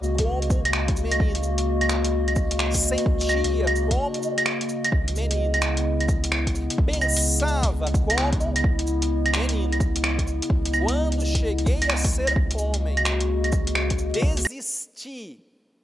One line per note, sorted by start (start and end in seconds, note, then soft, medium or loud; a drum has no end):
0.00 1.19 C#2 loud
0.00 12.32 C#3 medium
0.00 4.88 A#3 medium
0.00 4.88 F#4 medium
0.00 12.32 D#5 medium
0.00 cabasa medium
0.18 kick medium
0.18 closed hi-hat medium
0.42 closed hi-hat soft
0.50 kick loud
0.50 cabasa medium
0.65 closed hi-hat medium
0.65 claves medium
0.73 finger snap loud
0.88 kick loud
0.88 closed hi-hat soft
0.97 cabasa medium
1.11 closed hi-hat medium
1.11 claves medium
1.20 2.96 C#2 loud
1.20 kick loud
1.35 closed hi-hat soft
1.43 cabasa medium
1.58 closed hi-hat medium
1.81 closed hi-hat soft
1.81 claves medium
1.89 finger snap loud
1.89 cabasa medium
2.05 closed hi-hat medium
2.28 closed hi-hat soft
2.28 claves soft
2.36 kick loud
2.36 cabasa medium
2.51 closed hi-hat medium
2.59 finger snap loud
2.74 kick medium
2.74 closed hi-hat soft
2.83 cabasa medium
2.98 closed hi-hat medium
3.06 3.42 C#2 loud
3.06 kick loud
3.21 closed hi-hat soft
3.29 cabasa medium
3.29 claves medium
3.44 3.99 C#2 loud
3.44 closed hi-hat medium
3.67 closed hi-hat soft
3.67 claves medium
3.76 cabasa medium
3.91 kick medium
3.91 closed hi-hat medium
4.14 closed hi-hat soft
4.23 cabasa medium
4.38 closed hi-hat medium
4.38 claves medium
4.46 finger snap loud
4.61 closed hi-hat soft
4.69 cabasa medium
4.84 closed hi-hat medium
4.84 claves medium
4.92 6.68 C#2 loud
4.92 12.32 B3 medium
4.92 12.32 E4 medium
4.92 kick loud
5.08 closed hi-hat soft
5.16 cabasa medium
5.31 closed hi-hat medium
5.54 closed hi-hat soft
5.54 claves medium
5.62 finger snap loud
5.62 cabasa medium
5.77 closed hi-hat medium
6.00 closed hi-hat soft
6.00 claves soft
6.08 kick loud
6.08 cabasa medium
6.24 closed hi-hat medium
6.32 finger snap loud
6.47 kick medium
6.47 closed hi-hat soft
6.55 cabasa medium
6.70 closed hi-hat medium
6.78 7.15 C#2 loud
6.78 kick loud
6.93 closed hi-hat soft
7.01 cabasa medium
7.01 claves medium
7.16 8.63 C#2 loud
7.16 closed hi-hat medium
7.40 closed hi-hat soft
7.48 cabasa medium
7.63 kick medium
7.63 closed hi-hat medium
7.87 closed hi-hat soft
7.94 kick loud
7.94 cabasa medium
8.10 closed hi-hat medium
8.10 claves medium
8.18 finger snap loud
8.33 kick loud
8.33 closed hi-hat soft
8.41 cabasa medium
8.56 closed hi-hat medium
8.56 claves medium
8.64 10.40 C#2 loud
8.64 kick loud
8.79 closed hi-hat soft
8.87 cabasa medium
9.02 closed hi-hat medium
9.26 closed hi-hat soft
9.26 claves medium
9.34 finger snap loud
9.34 cabasa medium
9.49 closed hi-hat medium
9.72 closed hi-hat soft
9.72 claves soft
9.80 kick loud
9.80 cabasa medium
9.96 closed hi-hat medium
10.04 finger snap loud
10.19 kick medium
10.19 closed hi-hat soft
10.28 cabasa medium
10.42 closed hi-hat medium
10.50 10.86 C#2 loud
10.50 kick loud
10.65 closed hi-hat soft
10.74 cabasa medium
10.74 claves medium
10.88 12.35 C#2 loud
10.88 closed hi-hat medium
11.12 closed hi-hat soft
11.20 cabasa medium
11.35 kick medium
11.35 closed hi-hat medium
11.58 closed hi-hat soft
11.66 kick loud
11.66 cabasa medium
11.82 closed hi-hat medium
11.82 claves medium
11.90 finger snap loud
12.05 kick loud
12.05 closed hi-hat soft
12.13 cabasa medium
12.27 closed hi-hat medium
12.27 claves medium
12.36 14.12 C#2 loud
12.36 14.47 C#3 medium
12.36 14.47 A#3 medium
12.36 14.47 F#4 medium
12.36 14.47 D#5 medium
12.36 kick loud
12.51 closed hi-hat soft
12.59 cabasa medium
12.74 closed hi-hat medium
12.97 closed hi-hat soft
12.97 claves medium
13.05 finger snap loud
13.05 cabasa medium
13.21 closed hi-hat medium
13.44 closed hi-hat soft
13.44 claves soft
13.52 kick loud
13.52 cabasa medium
13.67 closed hi-hat medium
13.75 finger snap loud
13.90 kick medium
13.90 closed hi-hat soft
13.98 cabasa medium
14.14 closed hi-hat medium
14.22 14.47 C#2 loud
14.22 kick loud
14.37 closed hi-hat soft